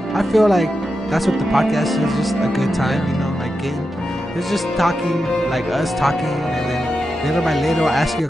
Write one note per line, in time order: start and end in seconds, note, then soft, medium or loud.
0.00 0.21 A#1 soft
0.00 0.15 G3 soft
0.00 0.20 D4 medium
0.00 0.20 F4 soft
0.00 0.83 G4 medium
0.00 0.21 G4 soft
0.00 0.19 F5 soft
0.21 0.81 C2 medium
0.21 0.29 C4 medium
0.21 1.41 E5 medium
0.42 0.74 G3 soft
0.52 0.61 D4 medium
0.61 0.69 E4 medium
0.61 0.80 E4 soft
0.61 0.80 G4 soft
0.82 1.41 C2 medium
0.82 0.90 C4 medium
0.82 1.43 A#4 medium
1.02 1.34 A#3 medium
1.13 1.17 A#3 medium
1.21 1.40 C4 medium
1.21 1.40 E4 soft
1.21 1.41 G4 soft
1.41 2.01 D2 medium
1.41 1.71 A3 loud
1.41 2.05 A4 medium
1.41 2.05 F5 medium
1.62 1.95 A3 medium
1.73 1.82 A#3 medium
1.83 2.02 C4 medium
1.83 2.02 D4 soft
1.83 2.02 F4 medium
2.02 2.66 C2 medium
2.02 2.10 A#3 loud
2.02 2.68 G4 medium
2.02 2.69 E5 medium
2.24 2.59 C4 soft
2.34 2.46 A3 medium
2.45 2.66 G3 medium
2.45 2.65 E4 soft
2.45 2.66 G4 medium
2.66 3.93 F2 medium
2.66 3.31 F3 medium
2.66 3.28 A4 medium
2.66 3.76 F5 medium
2.89 3.24 C4 soft
3.10 3.45 C3 soft
3.33 3.68 C4 soft
3.33 3.68 A4 medium
3.54 3.89 C3 soft
3.67 3.76 A#4 medium
3.76 3.97 F4 soft
3.76 3.85 C5 medium
3.97 5.18 A#1 medium
3.97 4.36 C#4 medium
3.97 4.36 A#4 medium
4.19 4.51 F4 medium
4.39 4.61 F4 medium
4.39 4.72 A#4 medium
4.39 4.61 C#5 medium
4.59 4.90 D#4 medium
4.59 5.23 F4 medium
4.59 4.93 F4 soft
4.59 4.91 C5 medium
4.82 5.14 C#4 medium
4.90 4.95 C#4 medium
4.90 5.01 A#4 medium
5.00 5.21 F4 medium
5.00 5.09 C#5 medium
5.04 5.23 F4 soft
5.21 5.82 A1 medium
5.21 5.83 D#4 medium
5.21 5.62 F4 medium
5.21 5.61 C5 medium
5.44 5.76 C4 medium
5.63 5.71 C4 medium
5.63 5.82 F4 soft
5.63 5.71 A4 medium
5.81 6.42 A#1 medium
5.81 6.22 A#3 medium
5.81 6.42 C#4 medium
5.81 6.25 F#4 medium
6.04 6.35 C#4 soft
6.24 6.44 G#3 medium
6.24 6.41 F4 medium
6.24 6.41 F4 soft
6.24 6.41 A#4 medium
6.42 7.60 D#2 medium
6.42 6.84 F#4 medium
6.42 7.61 F#4 medium
6.42 6.85 D#5 medium
6.65 6.96 F#4 medium
6.83 7.03 A#4 medium
6.83 7.16 A#4 soft
6.83 7.03 F#5 medium
7.01 7.36 F#4 soft
7.01 7.32 G#4 medium
7.01 7.35 F5 medium
7.24 7.56 A#3 medium
7.32 7.41 F#4 medium
7.32 7.42 D#5 medium
7.42 7.65 F#4 medium
7.42 7.62 A#4 medium
7.42 7.62 F#5 medium
7.62 8.20 D2 medium
7.62 8.20 F4 medium
7.62 8.04 A#4 medium
7.62 8.06 F5 medium
7.84 8.17 A#3 medium
8.02 8.20 F4 medium
8.02 8.20 F4 soft
8.02 8.20 A#4 soft
8.02 8.20 D5 medium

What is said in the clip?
I feel like that's what the podcast is. Just a good time, Yeah. you know. Like getting, it's just talking, like us talking, and then little by little, I ask you a